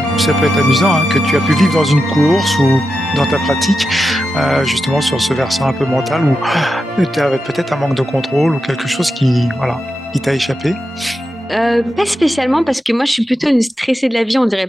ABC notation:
X:1
M:3/4
L:1/16
Q:1/4=60
K:F
V:1 name="Violin"
d''6 c''2 b'4 | a'2 b'2 c''4 a'2 e'2 | f'2 c'2 d' f' e'2 e'3 f' | e'4 f'4 z2 e2 |]
V:2 name="Violin"
d'6 c'2 b4 | a2 b2 c'4 a2 e2 | f2 c2 d f e2 e3 f | e4 f4 z4 |]
V:3 name="Viola"
B, C B, C B, C B, C B, C B, C | C A, C A, C A, C A, C A, C A, | F D F D F D F D C B, C B, | C A, C A, C A, C A, C A, C A, |]
V:4 name="Cello" clef=bass
G,,4 G,,4 G,,4 | F,,4 F,,4 F,,4 | B,,4 B,,4 C,4 | F,,4 F,,4 F,,4 |]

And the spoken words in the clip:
Ça peut être amusant, hein, que tu as pu vivre dans une course ou dans ta pratique, justement sur ce versant un peu mental où tu avais peut-être un manque de contrôle ou quelque chose qui, voilà, qui t'a échappé? pas spécialement parce que moi je suis plutôt une stressée de la vie, on dirait